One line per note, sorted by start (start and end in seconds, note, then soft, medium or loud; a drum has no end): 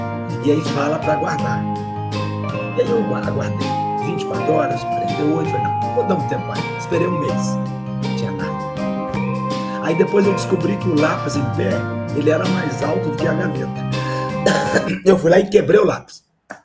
0.00 0.24 G#1 medium
0.00 0.12 F3 medium
0.00 0.12 A#3 medium
0.00 1.41 A#3 medium
0.00 0.12 D4 medium
0.00 1.41 F4 medium
0.00 0.11 A#4 medium
0.00 1.03 A#4 medium
0.00 1.41 D5 medium
0.00 0.10 F5 medium
0.12 0.27 F3 soft
0.12 0.28 A#3 soft
0.12 0.29 D4 soft
0.12 0.28 A#4 soft
0.28 0.98 A#1 medium
0.28 0.65 F3 medium
0.28 0.66 A#3 medium
0.28 0.66 D4 medium
0.28 0.67 A#4 medium
0.28 shaker soft
0.48 0.83 D5 medium
0.65 1.23 A#2 medium
0.65 1.23 D3 medium
0.65 1.23 F3 medium
0.65 1.23 A#3 medium
0.65 1.21 D4 loud
0.65 1.20 A#4 medium
0.65 snare loud
0.65 tambourine medium
0.65 shaker medium
1.02 1.36 G1 medium
1.02 2.15 G#4 medium
1.02 kick medium
1.02 shaker soft
1.21 1.39 F3 soft
1.21 1.39 A#3 soft
1.21 1.39 D4 soft
1.21 1.38 A#4 soft
1.38 1.92 G#1 medium
1.38 1.75 G#2 medium
1.38 1.75 D#3 medium
1.38 2.31 G#3 medium
1.38 1.73 G#3 medium
1.38 1.74 C4 medium
1.38 2.31 D#4 medium
1.38 1.75 D#4 medium
1.38 1.76 G#4 medium
1.38 1.74 C5 medium
1.38 2.32 C5 medium
1.38 kick loud
1.38 shaker medium
1.74 2.11 G#3 medium
1.74 2.12 C4 soft
1.74 2.12 D#4 medium
1.74 2.13 G#4 medium
1.74 kick medium
1.74 shaker medium
1.96 2.45 G#1 medium
1.96 2.12 D#5 medium
2.11 2.49 G#2 medium
2.11 2.49 D#3 medium
2.11 2.48 G#3 medium
2.11 2.49 C4 medium
2.11 2.50 D#4 medium
2.11 2.50 G#4 medium
2.11 2.23 C5 medium
2.11 snare medium
2.11 tambourine medium
2.11 shaker medium
2.44 2.50 D5 medium
2.49 3.19 A#1 medium
2.49 2.70 G#3 medium
2.49 2.70 C4 medium
2.49 2.70 D#4 medium
2.49 2.69 G#4 medium
2.49 2.86 F5 medium
2.49 kick medium
2.49 shaker soft
2.54 3.64 C5 medium
2.70 2.85 G#3 soft
2.70 2.86 C4 soft
2.70 2.87 D#4 soft
2.70 2.87 G#4 soft
2.85 3.78 G#3 medium
2.85 3.06 G#3 medium
2.85 3.07 C4 medium
2.85 3.79 D#4 medium
2.85 3.07 D#4 medium
2.85 3.06 G#4 medium
2.85 2.94 B4 medium
2.85 3.06 D#5 medium
2.85 kick medium
2.85 shaker medium
2.95 3.83 C5 medium
3.07 3.22 G#3 soft
3.07 3.24 C4 soft
3.07 3.24 D#4 soft
3.07 3.23 G#4 soft
3.23 3.93 G#1 medium
3.23 3.60 G#3 medium
3.23 3.61 C4 medium
3.23 3.61 D#4 medium
3.23 kick medium
3.23 shaker soft
3.27 3.62 G#4 medium
3.43 3.78 C5 medium
3.60 4.17 G#2 medium
3.60 4.18 D#3 medium
3.60 4.18 G#3 medium
3.60 4.18 C4 medium
3.60 4.18 D#4 medium
3.60 4.16 G#4 medium
3.60 snare loud
3.60 tambourine medium
3.60 shaker medium
3.64 3.97 G#4 medium
3.98 4.37 G4 medium
3.98 shaker soft
4.17 4.33 G#3 soft
4.17 4.34 C4 soft
4.17 4.35 D#4 soft
4.17 4.34 G#4 soft
4.17 shaker soft
4.33 4.87 A#1 medium
4.33 4.70 A#2 medium
4.33 4.71 D3 medium
4.33 4.69 F3 medium
4.33 5.26 A#3 medium
4.33 4.70 A#3 medium
4.33 4.71 D4 medium
4.33 5.26 F4 medium
4.33 4.71 A#4 medium
4.33 4.69 C5 medium
4.33 5.27 D5 medium
4.33 shaker medium
4.40 4.75 F4 medium
4.70 5.07 F3 soft
4.70 5.07 A#3 medium
4.70 5.07 D4 medium
4.70 5.08 A#4 medium
4.70 kick medium
4.70 shaker medium
4.76 5.10 F4 medium
4.91 5.41 A#1 medium
4.91 5.07 D5 medium
4.91 shaker soft
5.06 5.44 A#2 medium
5.06 5.44 D3 medium
5.06 5.42 F3 medium
5.06 5.43 A#3 medium
5.06 5.44 D4 medium
5.06 5.45 A#4 medium
5.06 snare medium
5.06 tambourine medium
5.06 shaker medium
5.11 5.46 G4 medium
5.43 6.14 G#1 medium
5.43 5.64 F3 medium
5.43 5.65 A#3 medium
5.43 5.63 D4 medium
5.43 6.58 G#4 medium
5.43 5.62 A#4 medium
5.43 5.81 G5 medium
5.43 kick medium
5.43 shaker soft
5.63 5.79 F3 soft
5.63 5.80 A#3 soft
5.63 5.81 D4 soft
5.63 5.81 A#4 soft
5.80 6.01 F3 medium
5.80 6.73 A#3 medium
5.80 6.02 A#3 medium
5.80 6.01 D4 medium
5.80 6.74 F4 medium
5.80 5.99 A#4 medium
5.80 6.74 D5 medium
5.80 6.01 F5 medium
5.80 kick medium
5.80 shaker medium
6.01 6.17 F3 soft
6.01 6.18 A#3 soft
6.01 6.19 D4 soft
6.01 6.18 A#4 soft
6.19 6.89 A#1 medium
6.19 6.55 F3 soft
6.19 6.55 A#3 medium
6.19 6.55 D4 medium
6.19 6.56 A#4 medium
6.19 shaker soft
6.38 6.73 D5 medium
6.55 7.12 A#2 medium
6.55 7.12 D3 medium
6.55 7.13 F3 medium
6.55 7.12 A#3 medium
6.55 7.11 D4 medium
6.55 7.10 A#4 medium
6.55 6.95 A#4 medium
6.55 snare loud
6.55 tambourine medium
6.55 shaker medium
6.92 7.26 A#1 medium
6.92 8.04 C5 medium
6.92 kick medium
6.92 shaker soft
7.11 7.28 F3 soft
7.11 7.29 A#3 soft
7.11 7.29 D4 soft
7.11 7.28 A#4 soft
7.27 7.82 C2 medium
7.27 7.65 C3 medium
7.27 7.63 G3 medium
7.27 8.20 C4 medium
7.27 7.64 C4 medium
7.27 7.66 D#4 medium
7.27 8.21 G4 medium
7.27 7.66 G4 medium
7.27 7.64 C5 medium
7.27 8.22 D#5 medium
7.27 kick loud
7.27 shaker medium
7.64 8.00 G3 medium
7.64 8.01 C4 soft
7.64 8.02 D#4 medium
7.64 8.02 G4 medium
7.64 kick medium
7.64 shaker medium
7.86 8.36 C2 medium
7.86 8.02 D#5 medium
8.01 8.38 C3 medium
8.01 8.36 G3 medium
8.01 8.37 C4 medium
8.01 8.38 D#4 medium
8.01 8.40 G4 medium
8.01 snare medium
8.01 tambourine medium
8.01 shaker medium
8.05 8.42 A#4 medium
8.38 9.09 D2 medium
8.38 8.59 G3 soft
8.38 8.59 C4 medium
8.38 8.59 D#4 medium
8.38 8.57 G4 medium
8.38 8.75 G5 medium
8.38 kick medium
8.38 shaker medium
8.44 9.16 C5 medium
8.58 8.75 C4 soft
8.58 8.76 D#4 soft
8.58 8.75 G4 soft
8.58 shaker soft
8.75 8.96 G3 medium
8.75 9.68 C4 medium
8.75 8.96 C4 medium
8.75 8.96 D#4 medium
8.75 9.69 G4 medium
8.75 8.94 G4 medium
8.75 8.96 D#5 medium
8.75 9.69 D#5 medium
8.75 kick medium
8.75 shaker medium
8.95 9.12 C4 soft
8.95 9.13 D#4 soft
8.95 9.13 G4 medium
9.12 9.83 C2 medium
9.12 9.48 G3 medium
9.12 9.48 C4 medium
9.12 9.48 D#4 medium
9.12 kick medium
9.12 shaker medium
9.16 9.50 G4 medium
9.16 9.89 C5 medium
9.34 9.69 C5 medium
9.34 shaker soft
9.48 10.06 C3 medium
9.48 10.07 G3 medium
9.48 10.07 C4 medium
9.48 10.07 D#4 medium
9.48 10.05 G4 medium
9.48 snare loud
9.48 tambourine medium
9.48 shaker medium
9.88 10.23 A#4 medium
9.88 shaker soft
10.06 10.23 C4 soft
10.06 10.23 D#4 soft
10.06 10.23 G4 medium
10.06 shaker soft
10.22 10.77 A#1 medium
10.22 10.60 A#2 medium
10.22 10.60 D3 medium
10.22 10.59 F3 medium
10.22 11.15 A#3 medium
10.22 10.60 A#3 medium
10.22 10.61 D4 medium
10.22 11.16 F4 medium
10.22 10.61 A#4 medium
10.22 10.59 C5 medium
10.22 11.00 C5 medium
10.22 11.16 D5 medium
10.22 shaker medium
10.60 10.97 F3 soft
10.60 10.97 A#3 medium
10.60 10.98 D4 medium
10.60 10.98 A#4 medium
10.60 kick medium
10.60 shaker medium
10.81 11.31 A#1 medium
10.81 10.97 D5 medium
10.81 shaker soft
10.97 11.34 A#2 medium
10.97 11.35 D3 medium
10.97 11.32 F3 medium
10.97 11.32 A#3 medium
10.97 11.34 D4 medium
10.97 11.35 A#4 medium
10.97 12.89 D5 loud
10.97 snare medium
10.97 tambourine medium
10.97 shaker medium
11.17 snare soft
11.33 12.04 G#1 medium
11.33 11.54 F3 medium
11.33 11.54 A#3 medium
11.33 11.53 D4 medium
11.33 11.52 A#4 medium
11.33 11.70 G5 medium
11.33 kick medium
11.33 shaker soft
11.53 11.68 F3 soft
11.53 11.69 A#3 soft
11.53 11.70 D4 soft
11.53 11.71 A#4 medium
11.53 shaker soft
11.69 11.91 F3 medium
11.69 12.62 A#3 medium
11.69 11.91 A#3 medium
11.69 11.90 D4 medium
11.69 12.63 F4 medium
11.69 11.89 A#4 medium
11.69 12.63 D5 medium
11.69 11.90 F5 medium
11.69 kick medium
11.69 shaker medium
11.90 12.05 F3 soft
11.90 12.07 A#3 soft
11.90 12.08 D4 medium
11.90 12.08 A#4 medium
12.07 12.78 A#1 medium
12.07 12.44 F3 medium
12.07 12.44 A#3 medium
12.07 12.44 D4 medium
12.07 12.44 A#4 medium
12.07 shaker soft
12.28 12.63 D5 medium
12.44 13.02 A#2 medium
12.44 13.02 D3 medium
12.44 13.02 F3 medium
12.44 13.02 A#3 medium
12.44 13.01 D4 medium
12.44 13.00 A#4 medium
12.44 snare loud
12.44 tambourine medium
12.44 shaker medium
12.82 13.16 A#1 medium
12.82 13.52 A#4 medium
12.82 kick medium
12.82 shaker soft
13.01 13.18 F3 soft
13.01 13.18 A#3 soft
13.01 13.19 D4 soft
13.01 13.18 A#4 medium
13.18 13.72 C2 medium
13.18 13.55 C3 medium
13.18 13.53 G3 medium
13.18 14.11 C4 medium
13.18 13.54 C4 medium
13.18 13.55 D#4 medium
13.18 14.11 G4 medium
13.18 13.56 G4 medium
13.18 13.54 C5 medium
13.18 14.12 D#5 medium
13.18 kick loud
13.18 shaker medium
13.54 13.90 G3 medium
13.54 13.91 C4 medium
13.54 13.92 D#4 medium
13.54 13.93 G4 medium
13.54 kick medium
13.54 shaker medium
13.75 14.25 C2 medium
13.75 13.92 D#5 medium
13.91 14.29 C3 medium
13.91 14.26 G3 medium
13.91 14.28 C4 medium
13.91 14.29 D#4 medium
13.91 14.30 G4 medium
13.91 14.27 C5 medium
13.91 snare medium
13.91 tambourine medium
13.91 shaker medium
14.13 snare soft
14.28 14.88 D2 medium
14.28 14.49 G3 medium
14.28 14.50 C4 medium
14.28 14.49 D#4 medium
14.28 14.47 G4 medium
14.28 14.51 C5 medium
14.28 14.65 G5 medium
14.28 kick medium
14.28 shaker medium
14.48 14.64 C4 soft
14.48 14.65 D#4 soft
14.48 14.66 G4 soft
14.48 14.67 G#4 medium
14.64 14.85 G3 medium
14.64 14.86 C4 medium
14.64 14.88 C4 medium
14.64 14.86 D#4 medium
14.64 14.88 G4 medium
14.64 14.84 G4 medium
14.64 14.77 C5 medium
14.64 14.74 D5 medium
14.64 14.86 D#5 medium
14.64 kick medium
14.64 shaker medium
14.74 14.88 D#5 medium